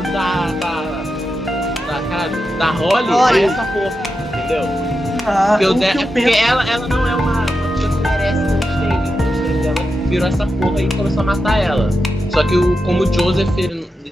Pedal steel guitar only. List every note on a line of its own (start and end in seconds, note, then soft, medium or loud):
0.05 0.58 G5 medium
0.62 1.47 D#5 medium
1.47 1.76 F5 medium
1.76 2.35 D5 medium
2.33 2.87 C5 medium
2.90 3.17 C5 medium
3.19 3.48 A#4 medium
3.47 4.06 G5 medium
4.06 4.29 F5 medium
4.33 6.29 F5 medium
6.91 7.44 C5 medium
7.48 8.06 D#5 loud
8.05 8.62 G5 loud
8.62 9.21 F5 medium
9.19 9.72 A#4 medium
12.34 13.70 C5 medium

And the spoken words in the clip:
da. da. da, caralho, da Holly Holly. é essa porra, entendeu? Ah, Porque, eu o de- que eu é porque penso... ela, ela não é uma, uma pessoa que merece ter um stand. Então o stand dela virou essa porra e começou a matar ela. Só que o, como o Joseph ele